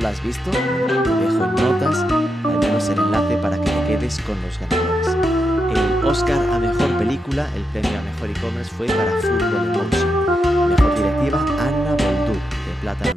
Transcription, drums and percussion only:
0.01 kick soft
0.01 ride medium
0.35 ride soft
0.52 kick soft
0.52 snare medium
0.52 hi-hat pedal medium
0.52 ride medium
0.87 snare soft
1.05 kick soft
1.05 ride medium
1.57 kick soft
1.57 snare medium
1.57 hi-hat pedal medium
1.57 ride medium
1.91 ride soft
2.09 kick soft
2.09 ride medium
2.62 kick soft
2.62 snare medium
2.62 hi-hat pedal medium
2.62 ride medium
2.96 ride soft
3.14 kick soft
3.14 ride medium
3.66 kick soft
3.66 snare medium
3.66 hi-hat pedal medium
3.66 ride medium
4.00 ride soft
4.18 kick soft
4.18 ride medium
4.71 kick soft
4.71 snare medium
4.71 hi-hat pedal medium
4.71 ride medium
5.05 ride soft
5.23 kick soft
5.23 ride medium
5.75 kick soft
5.75 snare medium
5.75 hi-hat pedal soft
5.75 ride medium
6.10 ride soft
6.27 kick soft
6.27 ride medium
6.79 kick soft
6.79 snare medium
6.79 hi-hat pedal soft
6.79 ride medium
7.31 kick soft
7.31 ride medium
7.83 kick soft
7.83 snare medium
7.83 hi-hat pedal soft
7.83 ride medium
8.17 ride soft
8.35 kick soft
8.35 ride medium
8.88 kick soft
8.88 snare medium
8.88 hi-hat pedal medium
8.88 ride medium
9.22 ride soft
9.39 kick soft
9.39 ride medium
9.74 ride soft
9.92 kick soft
9.92 snare medium
9.92 hi-hat pedal medium
9.92 ride medium
10.44 kick soft
10.44 ride medium
10.78 kick medium
10.78 ride medium
10.95 hi-hat pedal medium
11.30 ride soft
11.47 kick soft
11.47 ride medium
11.99 kick soft
11.99 snare medium
11.99 hi-hat pedal medium
11.99 ride medium
12.34 ride soft
12.51 kick soft
12.51 ride medium
13.04 kick soft
13.04 snare medium
13.04 hi-hat pedal medium
13.04 ride medium

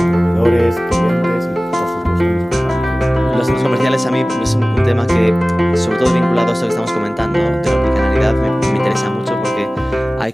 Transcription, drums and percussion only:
0.92 shaker medium
1.73 shaker medium
2.52 shaker medium
2.70 shaker soft
3.01 shaker soft
3.80 shaker soft
4.30 shaker soft
5.09 shaker medium
6.05 shaker medium
6.87 shaker soft
7.66 shaker medium
8.63 shaker medium
9.45 shaker medium

